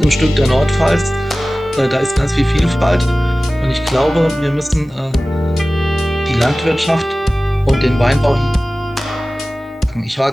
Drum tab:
CC |x-----|------|------|------|
HH |-xxxxx|xxxxxx|xxxxxx|xxxxxx|
CP |---x--|---x--|---x--|---x--|
BD |o----o|o----o|o----o|o-o--o|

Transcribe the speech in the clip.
ein Stück der Nordpfalz. Äh, da ist ganz viel Vielfalt. Und ich glaube, wir müssen äh, die Landwirtschaft und den Weinbau hier ich war